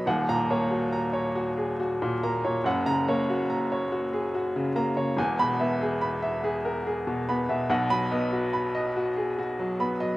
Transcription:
<<
  \new Staff \with { instrumentName = "Upright piano" } { \time 3/4 \key dis \phrygian \tempo 4 = 71 << { r16 ais''8 r2 r16 | r16 ais''8 r2 r16 | r16 b''8 r2 r16 | r16 b''8 r2 r16 | } \\ { fis''8 cis''16 fis'16 ais''16 cis''16 fis'16 gis'16 fis'16 ais,16 ais''16 cis''16 | fis''8 cis''16 fis'16 ais''16 cis''16 fis'16 gis'16 fis'16 cis16 ais''16 cis''16 | gis''8 e''16 gis'16 b''16 e''16 gis'16 ais'16 gis'16 b,16 b''16 e''16 | fis''8 dis''16 fis'16 b''16 dis''16 fis'16 gis'16 fis'16 fis16 b''16 dis''16 | } >> }
  \new Staff \with { instrumentName = "Upright piano" } { \clef bass \time 3/4 \key dis \phrygian <dis,, dis,>16 ais,16 ais8 r4. ais16 ais,16 | <fis,, fis,>16 cis16 ais8 r4. ais16 cis16 | <e,, e,>16 b,16 b8 r4. b16 b,16 | <b,, b,>16 fis16 b8 r4. b16 fis16 | }
>>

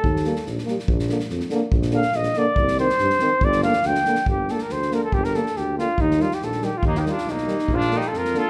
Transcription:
<<
  \new Staff \with { instrumentName = "Flugelhorn" } { \time 2/4 \key g \minor \tempo 4 = 141 a'4 r4 | r2 | r8 f''8 ees''8 d''8~ | d''8 c''4. |
d''8 f''8 g''4 | g'8 a'16 bes'16 c''8 bes'16 a'16 | g'16 bes'16 a'8 g'8 f'8 | ees'8 f'16 g'16 a'8 g'16 f'16 |
ees'16 g'16 f'8 ees'4 | f'8 g'16 a'16 bes'8 a'8 | }
  \new Staff \with { instrumentName = "Trumpet" } { \time 2/4 \key g \minor r2 | r2 | r2 | r2 |
r2 | r2 | r2 | r2 |
bes16 ees'16 d'8 bes4 | d'8 ees'16 f'16 f'8 f'8 | }
  \new Staff \with { instrumentName = "Trombone" } { \time 2/4 \key g \minor r8 bes8 r8 bes8 | r8 bes8 r8 bes8 | r8 bes8 r8 bes8 | r8 c'8 r8 c'8 |
r8 bes8 r8 bes8 | r8 bes8 r8 bes8 | r8 bes8 r8 bes8 | r8 g8 r8 g8 |
r8 g8 r8 g8 | r8 bes8 r8 bes8 | }
  \new Staff \with { instrumentName = "Euphonium" } { \clef bass \time 2/4 \key g \minor r8 g8 r8 g8 | r8 d8 r8 d8 | r8 d8 r8 d8 | r8 ees8 r8 ees8 |
r8 d8 r8 d8 | r8 d8 r8 d8 | r8 d8 r8 d8 | r8 ees8 r8 ees8 |
r8 ees8 r8 ees8 | r8 d8 r8 d8 | }
  \new Staff \with { instrumentName = "Tuba" } { \clef bass \time 2/4 \key g \minor ees,4 bes,,8 r8 | bes,,4 f,8 r8 | bes,,4 bes,,8 r8 | c,4 g,8 r8 |
g,,4 d,8 r8 | g,,4 d,4 | g,,4 d,4 | ees,4 bes,,4 |
ees,4 b,,4 | bes,,4 f,4 | }
  \new DrumStaff \with { instrumentName = "Drums" } \drummode { \time 2/4 bd16 sn16 sn16 sn16 sn16 sn16 sn16 sn16 | bd16 sn16 sn16 sn16 sn16 sn16 sn8 | bd16 sn16 sn16 sn16 sn16 sn16 sn8 | bd16 sn16 sn16 sn16 sn16 sn16 sn8 |
bd16 sn16 sn16 sn16 sn16 sn16 sn16 sn16 | bd8 sn16 sn16 sn16 sn16 sn8 | bd16 sn16 sn16 sn16 sn8 sn8 | bd16 sn16 sn16 sn16 sn16 sn16 sn8 |
bd16 sn16 sn16 sn16 sn16 sn16 sn16 sn16 | bd16 sn16 sn16 sn16 sn16 sn16 sn8 | }
>>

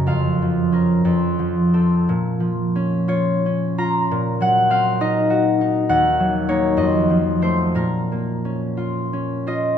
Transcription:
\new Staff \with { instrumentName = "Harp" } { \time 6/8 \key bes \minor \tempo 4. = 60 << { <des'' ees'' f''>2.~ | <des'' ees'' f''>4. des''4 bes''8~ | bes''8 ges''8 f''8 ees''4. | ges''4 des''8 ees''4 c''8 |
bes'2~ bes'8 ees''8 | } \\ { <f, des' bes'>8 f8 <des' bes'>8 f,8 f8 <c' a'>8 | bes,8 f8 des'8 f'8 des'8 f'8 | bes,8 ges8 c'8 ees'8 ges'8 ees'8 | ees,8 ges8 <bes ees'>8 f,8 f8 <a c'>8 |
bes,8 bes8 des'8 f'8 des'8 f'8 | } >> }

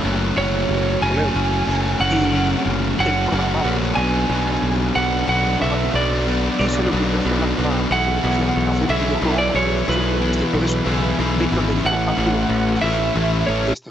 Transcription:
<<
  \new Staff \with { instrumentName = "Electric slide guitar" } { \time 6/8 \key fis \minor \tempo 4. = 61 r8 cis''4 gis''4. | fis''4 r8 fis''4 r8 | gis''4. fis''8 fis''8 e''8 | d''4. r4. |
fis''4. e''8. d''16 cis''8 | b'2 r4 | fis''4. e''4 cis''8 | }
  \new Staff \with { instrumentName = "Distorted electric guitar" } { \time 6/8 \key fis \minor <fis a cis' fis'>8 <fis a cis' fis'>4 <fis a cis' fis'>8 <fis a cis' fis'>8 <fis a cis' fis'>8 | <fis a cis' fis'>8 <fis a cis' fis'>4 <fis a cis' fis'>8 <fis a cis' fis'>8 <fis a cis' fis'>8 | <b, fis b d' fis'>8 <b, fis b d' fis'>4 <b, fis b d' fis'>8 <b, fis b d' fis'>8 <b, fis b d' fis'>8 | <b, fis b d' fis'>8 <b, fis b d' fis'>4 <b, fis b d' fis'>8 <b, fis b d' fis'>8 <b, fis b d' fis'>8 |
<b, e b e' gis'>8 <b, e b e' gis'>4 <b, e b e' gis'>8 <b, e b e' gis'>8 <b, e b e' gis'>8 | <b, e b e' gis'>8 <b, e b e' gis'>4 <b, e b e' gis'>8 <b, e b e' gis'>8 <b, e b e' gis'>8 | <a, e a cis' e'>8 <a, e a cis' e'>4 <a, e a cis' e'>8 <a, e a cis' e'>8 <a, e a cis' e'>8 | }
  \new Staff \with { instrumentName = "Picked electric bass" } { \clef bass \time 6/8 \key fis \minor fis,,8 fis,,8 fis,,8 fis,,8 fis,,8 fis,,8 | fis,,4 fis,,8 fis,,8 fis,,8 bes,,8 | b,,8 b,,8 b,,8 b,,8 b,,8 b,,8 | b,,4 b,,8 b,,8 b,,8 b,,8 |
b,,8 b,,8 b,,8 b,,8 b,,8 b,,8 | b,,4 b,,8 b,,8 b,,8 gis,,8 | a,,8 a,,8 a,,8 a,,8 a,,8 a,,8 | }
>>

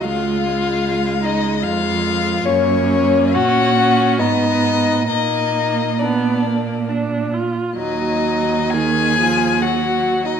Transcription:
<<
  \new Staff \with { instrumentName = "Violin" } { \time 3/4 \key ees \minor \tempo 4 = 69 f''4. ees''8 f''4 | des''4 ges''4 ees''4 | ees''4 d''4 r4 | ees''4 aes''4 ges''8. ees''16 | }
  \new Staff \with { instrumentName = "Violin" } { \time 3/4 \key ees \minor f'4. ees'8 f'4 | des'4 ges'4 ees'4 | ees'4 d'4 r4 | ees'4 aes'4 ges'8. ees'16 | }
  \new Staff \with { instrumentName = "Viola" } { \time 3/4 \key ees \minor aes8 aes2~ aes8 | bes4 des'8 des'8 ces'4 | bes4 ces'8 bes8 d'8 f'8 | ges4 ees8 f8 ges4 | }
  \new Staff \with { instrumentName = "Cello" } { \clef bass \time 3/4 \key ees \minor des,2 f,4 | ges,4 bes,4 aes,4 | bes,2~ bes,8. r16 | ees,2. | }
>>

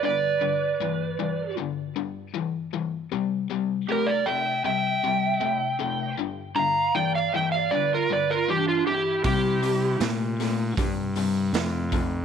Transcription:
<<
  \new Staff \with { instrumentName = "Electric slide guitar" } { \time 4/4 \key g \mixolydian \tempo 4 = 78 d''2 r2 | r4 bes'16 d''16 g''8 g''2 | r8 bes''8 g''16 f''16 g''16 f''16 d''16 bes'16 d''16 bes'16 g'16 f'16 g'8 | g'4 r2. | }
  \new Staff \with { instrumentName = "Lead electric guitar" } { \time 4/4 \key g \mixolydian b'2 r2 | r4 g'16 bes'16 e''8 e''2 | r8 f''8 d''16 d''16 e''16 d''16 b'16 f'16 b'16 f'16 d'16 d'16 e'8 | e'4 r2. | }
  \new Staff \with { instrumentName = "Overdriven electric guitar" } { \clef bass \time 4/4 \key g \mixolydian <g, d>8 <g, d>8 <g, e>8 <g, e>8 <g, d>8 <g, d>8 <g, e>8 <g, e>8 | <c g>8 <c g>8 <c a>8 <c a>8 <c g>8 <c g>8 <c a>8 <c a>8 | <g, d>8 <g, d>8 <g, e>8 <g, e>8 <g, d>8 <g, d>8 <g, e>8 <g, e>8 | <c g>8 <c g>8 <c a>8 <c a>8 <c g>8 <c g>8 <c a>8 <c a>8 | }
  \new Staff \with { instrumentName = "Fingered electric bass" } { \clef bass \time 4/4 \key g \mixolydian r1 | r1 | r1 | c4 bes,4 g,4 f,4 | }
  \new DrumStaff \with { instrumentName = "Drums" } \drummode { \time 4/4 r4 r4 r4 r4 | r4 r4 r4 r4 | r4 r4 r4 r4 | <hho bd>8 hho8 <hho sn>8 <hho sn>8 <hho bd>8 hho8 <hho sn>8 <hho bd>8 | }
>>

